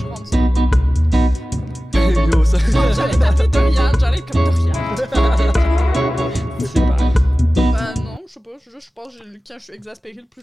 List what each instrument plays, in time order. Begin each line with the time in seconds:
0.16 closed hi-hat
0.32 sub bass B1, clean electric guitar B3 D#4 F#4 B4, closed hi-hat, low conga
0.55 clean electric guitar B3 D#4 F#4 B4, closed hi-hat
0.72 sub bass C#2, kick, cross-stick, closed hi-hat, high conga
0.95 sub bass D#2, closed hi-hat
1.12 sub bass B1, clean electric guitar B3 D#4 F#4 B4, open hi-hat, low conga
1.35 closed hi-hat
1.52 closed hi-hat, high conga, low conga
1.75 closed hi-hat
1.93 sub bass A1, clean electric guitar C#4 E4 A4 C#5, closed hi-hat
2.15 clean electric guitar C#4 E4 A4 C#5, closed hi-hat
2.32 sub bass A1, kick, cross-stick, closed hi-hat
2.55 closed hi-hat
2.72 clean electric guitar C#4 E4 A4, closed hi-hat, high conga
2.76 clean electric guitar C#5
2.95 clean electric guitar C#4 E4 A4 C#5, closed hi-hat, high conga
3.12 sub bass C#2, closed hi-hat, low conga
3.37 closed hi-hat
3.53 sub bass B1, clean electric guitar C#4 E4 G#4 C#5, closed hi-hat, low conga
3.76 clean electric guitar C#4 E4 G#4 C#5, closed hi-hat
3.93 sub bass C#2, kick, cross-stick, closed hi-hat, high conga
4.17 closed hi-hat
4.33 sub bass E2, clean electric guitar C#4 E4 G#4, closed hi-hat, low conga
4.37 clean electric guitar C#5
4.56 closed hi-hat
4.73 horn section C#3 G#3 E4, closed hi-hat, high conga, low conga
4.97 closed hi-hat
5.14 sub bass B1, horn section C#3 G#3 E4, clean electric guitar C#4 E4 G#4 C#5, closed hi-hat
5.37 clean electric guitar C#4 E4 G#4 C#5, closed hi-hat
5.54 sub bass C#2, horn section C#3 G#3 E4, kick, cross-stick, closed hi-hat
5.78 closed hi-hat
5.95 clean electric guitar C#4 E4 G#4 C#5, closed hi-hat, high conga
6.18 clean electric guitar C#4 E4 G#4 C#5, closed hi-hat, high conga
6.35 closed hi-hat, low conga
6.59 tonewheel organ B2, closed hi-hat
6.75 sub bass B1, tonewheel organ F#3 B3 D#4, clean electric guitar B3 D#4 F#4 B4, closed hi-hat, low conga
6.98 clean electric guitar B3 D#4 F#4 B4, closed hi-hat
7.15 sub bass C#2, kick, cross-stick, closed hi-hat, high conga
7.38 sub bass D#2, tonewheel organ B2, closed hi-hat
7.55 sub bass B1, tonewheel organ F#3 B3 D#4, clean electric guitar B3 D#4 F#4 B4, open hi-hat, low conga
7.78 tonewheel organ B2, closed hi-hat
7.96 closed hi-hat, high conga, low conga